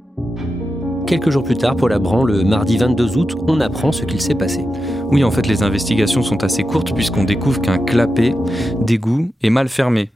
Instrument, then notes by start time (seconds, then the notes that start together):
grand piano
0.17 A#1
0.40 F2
0.60 A#3
0.82 C#4
1.04 F4
1.27 C#4
1.50 A#3
1.71 F2
1.92 A#1
2.13 A#3
2.34 F2
2.54 C#4
2.75 F4
2.97 C#4
3.17 A#3
3.39 F2
3.61 A#1
3.83 A#3
4.04 F2
4.24 C#4
4.46 F4
4.67 C#4
4.87 A#3
5.09 F2
5.28 A#1
5.49 A#3
5.68 F2
5.89 C#4
6.08 F4
6.31 C#4
6.52 A#3
6.71 F2
6.90 A#1
7.13 F2
7.34 A#3
7.55 C#4
7.76 F4
7.96 C#4
8.18 A#3
8.38 F2
8.60 A#1
8.81 A#3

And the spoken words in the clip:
Quelques jours plus tard, Paul Abran, le mardi 22 août, on apprend ce qu'il s'est passé. Oui, en fait, les investigations sont assez courtes puisqu'on découvre qu'un clapet d'égout est mal fermé.